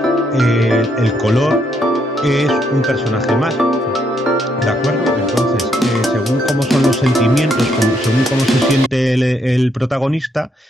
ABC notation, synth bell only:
X:1
M:4/4
L:1/16
Q:"Swing 16ths" 1/4=135
K:Dm
V:1 name="Synth bell"
e' z2 f' z2 a' z2 a'6 z | d' z2 e' z2 g' z2 g'6 z | d' z2 e' z2 f' z2 a'6 z | d' z2 e' z2 g' z2 g'6 z |
e' z2 f' z2 a' z2 a'6 z |]